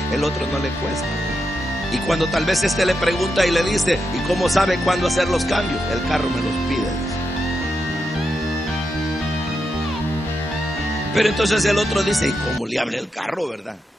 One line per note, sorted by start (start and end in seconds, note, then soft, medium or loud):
0.00 0.21 D2 medium
0.00 0.21 D3 medium
0.00 1.03 D3 medium
0.00 0.22 A3 medium
0.00 0.24 A3 medium
0.00 0.22 D4 medium
0.00 0.23 D4 medium
0.00 1.02 F#4 medium
0.00 1.26 F#4 medium
0.00 0.24 A4 loud
0.00 1.26 A4 medium
0.00 1.26 D5 medium
0.23 0.47 D2 medium
0.23 0.48 D3 loud
0.23 0.48 A3 loud
0.23 0.49 D4 loud
0.23 0.76 D4 medium
0.23 0.75 D5 medium
0.49 0.73 D2 medium
0.49 0.74 D3 medium
0.49 0.75 A3 loud
0.49 1.30 A3 medium
0.49 0.75 D4 loud
0.75 1.00 D2 medium
0.75 1.01 D3 medium
0.75 1.02 A3 loud
0.75 1.02 D4 loud
0.75 1.29 D4 medium
0.75 1.02 D5 medium
1.02 1.26 A1 medium
1.02 1.27 D3 medium
1.02 1.28 A3 loud
1.02 1.28 D4 loud
1.02 1.30 F#4 medium
1.02 1.29 A#4 medium
1.02 1.83 A#5 loud
1.28 1.47 G1 loud
1.28 2.32 G2 loud
1.28 2.61 G2 medium
1.28 2.33 D3 loud
1.28 2.34 G3 loud
1.28 4.42 D4 medium
1.28 4.42 G4 medium
1.28 4.42 A#4 medium
1.28 4.42 G5 medium
1.55 1.74 C2 medium
1.82 2.00 G1 medium
1.82 3.14 G4 medium
1.82 2.35 A5 loud
2.08 2.27 G1 medium
2.08 2.59 D4 medium
2.34 2.53 G1 loud
2.34 2.85 G2 medium
2.34 2.86 D3 medium
2.34 2.87 G3 medium
2.34 3.66 A#3 medium
2.34 2.90 G5 loud
2.61 2.80 G1 medium
2.61 3.65 D4 medium
2.86 3.06 G1 loud
2.86 3.91 G2 loud
2.86 4.19 G2 medium
2.86 3.91 D3 loud
2.86 3.92 G3 loud
2.86 3.12 D5 loud
3.13 3.32 C2 medium
3.13 3.62 D5 medium
3.39 3.58 G1 medium
3.39 4.45 G4 medium
3.66 3.85 G1 loud
3.66 4.18 D4 medium
3.92 4.11 G1 loud
3.92 4.43 G2 medium
3.92 4.44 D3 medium
3.92 4.45 G3 medium
3.92 4.46 A#3 medium
4.19 4.37 G1 loud
4.19 4.45 D4 medium
4.19 5.00 A5 loud
4.45 4.63 F1 loud
4.45 5.49 F2 medium
4.45 5.77 F2 medium
4.45 5.50 C3 loud
4.45 5.53 F3 loud
4.45 7.58 C4 medium
4.45 7.58 F4 medium
4.45 7.58 A4 medium
4.45 10.74 F5 medium
4.71 4.90 A#1 loud
4.98 5.16 F1 medium
4.98 6.57 F4 medium
4.98 5.51 G5 loud
5.25 5.43 F1 loud
5.25 5.77 C4 medium
5.50 5.69 F1 loud
5.50 6.02 F2 medium
5.50 6.03 C3 medium
5.50 6.06 F3 loud
5.50 6.83 A3 medium
5.50 6.00 F5 loud
5.78 5.96 F1 loud
5.78 6.82 C4 medium
6.04 6.22 F1 loud
6.04 7.08 F2 loud
6.04 7.36 F2 medium
6.04 7.08 C3 loud
6.04 7.12 F3 loud
6.04 6.29 C5 medium
6.31 6.49 A#1 medium
6.31 6.79 C5 medium
6.56 6.74 F1 medium
6.56 7.66 F4 medium
6.83 7.01 F1 loud
6.83 7.36 C4 medium
7.09 7.28 F1 medium
7.09 7.60 F2 medium
7.09 7.61 C3 medium
7.09 7.63 F3 medium
7.09 7.62 A3 medium
7.36 7.54 F1 loud
7.36 7.62 C4 medium
7.36 8.15 A#5 loud
7.61 7.81 D#2 medium
7.61 8.66 D#3 loud
7.61 8.94 D#3 medium
7.61 8.66 A#3 loud
7.61 10.75 D#4 medium
7.61 8.67 D#4 loud
7.61 10.75 G4 medium
7.61 10.75 A#4 medium
7.89 8.07 G2 medium
8.15 8.33 D#2 medium
8.15 9.47 G4 medium
8.15 8.69 A5 loud
8.42 8.60 D#2 medium
8.42 8.93 D#4 medium
8.67 8.86 D#2 loud
8.67 9.18 D#3 medium
8.67 10.00 A#3 medium
8.67 9.19 A#3 medium
8.67 9.20 D#4 loud
8.67 9.22 G5 medium
8.94 9.12 D#2 loud
8.94 9.99 D#4 medium
9.20 9.39 D#2 loud
9.20 10.24 D#3 medium
9.20 10.52 D#3 medium
9.20 10.25 A#3 loud
9.20 10.25 D#4 loud
9.20 9.46 D#5 medium
9.47 9.65 G2 medium
9.47 9.96 D#5 medium
9.73 9.92 D#2 loud
9.73 10.79 G4 medium
10.00 10.18 D#2 loud
10.00 10.51 D#4 medium
10.26 10.44 D#2 loud
10.26 10.77 D#3 medium
10.26 10.79 A#3 medium
10.26 10.77 A#3 medium
10.26 10.78 D#4 medium
10.52 10.70 D#2 medium
10.52 10.79 D#4 medium
10.52 11.01 A#5 loud
10.77 10.97 D2 loud
10.77 11.82 D3 loud
10.77 12.10 D3 medium
10.77 11.83 A3 loud
10.77 12.58 D4 medium
10.77 11.85 D4 loud
10.77 12.58 F#4 medium
10.77 12.58 A4 medium
10.77 12.58 F#5 medium
11.05 11.23 G2 loud
11.31 11.49 D2 medium
11.31 12.58 D4 medium
11.31 11.80 A5 loud
11.58 11.76 D2 loud
11.58 12.09 A3 medium
11.83 12.02 D2 loud
11.83 12.34 D3 medium
11.83 12.58 F#3 medium
11.83 12.35 A3 medium
11.83 12.38 D4 medium
11.83 12.09 G5 loud
12.09 12.29 D2 medium
12.09 12.58 A3 medium
12.09 12.58 F#5 loud
12.36 12.55 D2 loud
12.36 12.58 D3 loud
12.36 12.58 D3 medium
12.36 12.58 A3 loud
12.36 12.58 D4 loud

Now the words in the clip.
El otro no le cuesta. Y cuando tal vez este le pregunta y le dice, ¿y cómo sabe cuándo hacer los cambios? El carro me los pide, dice. Pero entonces el otro dice, ¿y cómo le abre el carro, verdad?